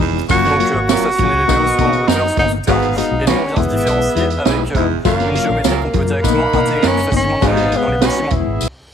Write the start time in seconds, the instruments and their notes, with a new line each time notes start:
0.00 fingered electric bass F1, baritone saxophone E2, reed electric piano E3 G#3 D#4, kick, open hi-hat
0.29 fingered electric bass F#1, baritone saxophone F#2, reed electric piano F#3 A#3 F4, horn section A#3 F#4 C#5, tenor saxophone F#4, kick, closed hi-hat, tambourine
0.45 snare, closed hi-hat
0.59 reed electric piano F#3 A#3 F4, closed hi-hat
0.74 fingered electric bass G#1
0.89 reed electric piano F#3 A#3 F4, clean electric guitar C#4 F4 A#4, tenor saxophone F#4, snare, closed hi-hat, tambourine
1.18 fingered electric bass A#1, reed electric piano F#3 A#3 F4, kick, closed hi-hat
1.33 fingered electric bass C#2
1.48 fingered electric bass B1, reed electric piano A#3 B3 D#4, horn section B3 A#4 D#5, kick, closed hi-hat, tambourine
1.78 fingered electric bass B2, reed electric piano A#3 B3 D#4, kick, closed hi-hat
1.93 closed hi-hat
2.08 fingered electric bass F#2, reed electric piano A#3 B3 D#4, clean electric guitar D#4 F#4 A#4, tenor saxophone D#4, snare, closed hi-hat, tambourine
2.37 fingered electric bass G1, reed electric piano A#3 B3 D#4, tenor saxophone D#4, kick, closed hi-hat
2.67 fingered electric bass G#1, baritone saxophone G#2, reed electric piano G#3 B3 F#4, tenor saxophone B3, horn section B3 G#4 F5, kick, closed hi-hat, tambourine
2.82 closed hi-hat
2.97 reed electric piano G#3 B3 F#4, tenor saxophone D#4, closed hi-hat
3.11 fingered electric bass B1
3.27 reed electric piano G#3 B3 F#4, tenor saxophone C#4, clean electric guitar D#4 F#4 B4, snare, closed hi-hat, tambourine
3.56 fingered electric bass E1, reed electric piano G#3 B3 E4, tenor saxophone B3, horn section B3 G#4 E5, kick, closed hi-hat
3.72 fingered electric bass G#1
3.86 fingered electric bass B1, closed hi-hat, tambourine
4.16 fingered electric bass E2, reed electric piano G#3 D#4 E4, closed hi-hat
4.30 closed hi-hat
4.45 fingered electric bass B1, reed electric piano G#3 D#4 E4, clean electric guitar D#4 G#4 B4, snare, closed hi-hat, tambourine
4.75 fingered electric bass F1, baritone saxophone E2, reed electric piano G#3 D#4 E4, kick, closed hi-hat
5.05 fingered electric bass F#1, baritone saxophone F#2, reed electric piano F#3 A#3 F4, tenor saxophone A#3, horn section C#4 A#4 F5, kick, closed hi-hat, tambourine
5.20 snare, closed hi-hat
5.35 reed electric piano F#3 A#3 F4, closed hi-hat
5.49 fingered electric bass A#1
5.64 fingered electric bass C#2, reed electric piano F#3 A#3 F4, tenor saxophone A#3, clean electric guitar C#4 F4 A#4, snare, closed hi-hat, tambourine
5.94 fingered electric bass F#2, reed electric piano F#3 A#3 F4, kick, closed hi-hat
6.23 fingered electric bass B1, reed electric piano A#3 B3 D#4, horn section D#4 F#5 B5, kick, closed hi-hat, tambourine
6.53 fingered electric bass B2, reed electric piano A#3 B3 D#4, kick, closed hi-hat
6.67 closed hi-hat
6.83 fingered electric bass F#2, reed electric piano A#3 B3 D#4, clean electric guitar B3 D#4 A#4, snare, closed hi-hat, tambourine
6.87 tenor saxophone C#4
6.98 snare
7.12 fingered electric bass G1, reed electric piano A#3 B3 D#4, kick, closed hi-hat
7.16 tenor saxophone C#4
7.42 fingered electric bass G#1, baritone saxophone G#2, reed electric piano G#3 B3 F#4, horn section B3 G#4 F5, kick, closed hi-hat, tambourine
7.47 tenor saxophone D#4
7.57 snare, closed hi-hat
7.72 reed electric piano G#3 B3 G#4, closed hi-hat
7.76 tenor saxophone B3
7.88 fingered electric bass B1
8.01 reed electric piano G#3 B3 F#4, tenor saxophone C#4, clean electric guitar D#4 F#4 B4, snare, closed hi-hat, tambourine
8.31 fingered electric bass E1, reed electric piano G#3 B3 E4, horn section B3 G#4 E5, kick, closed hi-hat
8.47 fingered electric bass G#1
8.61 fingered electric bass B1, closed hi-hat, tambourine